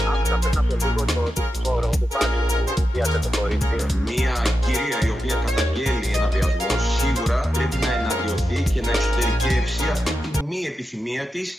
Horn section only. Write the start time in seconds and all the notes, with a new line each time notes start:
Already playing: C#4 F4 G#4 A#4
0.25 C#4 F4 G#4 A#4
0.43 C#4 F4 G#4 C5
0.81 C#4 F4 G#4 A#4
1.37 C#4 F4 G#4 A#4
2.11 C#4 F4 G#4 A#4
2.50 C#4 F4 G#4 A#4
2.67 C#4 F4 G#4 C5
3.06 C#4 F4 G#4 A#4
3.62 C#4 F4 G#4 A#4
4.18 C#4 F4 G#4 A#4
4.63 C#4 F4 G#4 C5
4.74 C#4 F4 G#4 A#4
4.91 C#4 F4 G#4 A#4
5.29 C#4 F4 G#4 A#4
5.86 C#4 F4 G#4 A#4
6.60 C#4 F4 G#4 A#4
6.98 C#4 F4 G#4 A#4
7.16 C#4 F4 G#4 C5
7.54 C#4 F4 G#4 A#4
8.10 C#4 F4 G#4 A#4
8.84 C#4 F4 G#4 A#4
9.22 C#4 F4 G#4 A#4
9.40 C#4 F4 G#4 C5
9.78 C#4 F4 G#4 A#4
10.35 C#4 F4 G#4 A#4